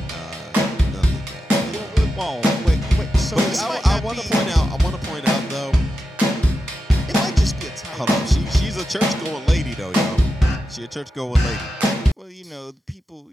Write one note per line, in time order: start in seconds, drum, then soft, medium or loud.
0.09 ride medium
0.09 tambourine soft
0.32 ride medium
0.32 tambourine soft
0.55 snare loud
0.55 clap medium
0.55 ride medium
0.55 tambourine medium
0.79 kick loud
0.79 ride medium
0.79 tambourine medium
1.03 kick loud
1.03 ride medium
1.03 tambourine medium
1.27 ride medium
1.27 tambourine medium
1.50 snare loud
1.50 clap medium
1.50 ride medium
1.50 tambourine loud
1.73 ride medium
1.73 tambourine medium
1.96 kick loud
1.96 ride medium
1.96 tambourine soft
2.21 ride medium
2.43 snare loud
2.43 clap medium
2.43 ride medium
2.43 tambourine medium
2.67 kick loud
2.67 ride medium
2.67 tambourine medium
2.81 snare soft
2.91 kick loud
2.91 ride medium
2.91 tambourine medium
3.14 kick loud
3.14 snare soft
3.14 ride medium
3.14 tambourine medium
3.38 snare loud
3.38 clap medium
3.38 ride medium
3.38 tambourine medium
3.62 open hi-hat medium
3.62 ride medium
3.62 tambourine medium
3.86 kick loud
3.86 hi-hat pedal medium
3.86 ride medium
3.86 tambourine soft
4.09 ride medium
4.32 snare loud
4.32 clap medium
4.32 ride medium
4.32 tambourine medium
4.55 kick loud
4.55 ride medium
4.55 tambourine medium
4.80 kick medium
4.80 ride medium
4.80 tambourine medium
5.04 snare soft
5.04 ride medium
5.04 tambourine medium
5.27 snare loud
5.27 clap medium
5.27 ride medium
5.27 tambourine medium
5.50 ride medium
5.50 tambourine soft
5.73 kick loud
5.73 ride medium
5.98 ride medium
6.20 snare loud
6.20 clap medium
6.20 ride medium
6.20 tambourine medium
6.43 kick loud
6.43 ride medium
6.43 tambourine medium
6.68 ride medium
6.68 tambourine medium
6.90 kick loud
6.90 snare soft
6.90 ride medium
6.90 tambourine medium
7.14 snare loud
7.14 clap loud
7.14 ride medium
7.14 tambourine loud
7.37 kick loud
7.37 ride medium
7.37 tambourine medium
7.61 ride medium
7.61 tambourine soft
7.85 ride medium
7.85 tambourine soft
8.07 snare loud
8.07 clap medium
8.07 ride medium
8.07 tambourine medium
8.31 kick loud
8.31 ride soft
8.31 tambourine soft
8.44 snare soft
8.54 kick medium
8.54 ride medium
8.54 tambourine medium
8.79 ride medium
8.79 tambourine medium
9.01 snare loud
9.01 clap medium
9.01 ride medium
9.01 tambourine medium
9.25 ride medium
9.25 tambourine medium
9.48 kick loud
9.48 ride medium
9.48 tambourine soft
9.72 ride medium
9.94 snare loud
9.94 clap medium
9.94 ride medium
9.94 tambourine medium
10.18 kick loud
10.18 ride medium
10.18 tambourine soft
10.42 kick loud
10.42 crash medium
11.35 kick loud
11.35 crash loud
11.35 tambourine soft
11.59 ride medium
11.81 snare loud
11.81 clap medium
11.81 ride medium
11.81 tambourine medium
12.05 kick loud
12.05 ride medium
12.05 tambourine soft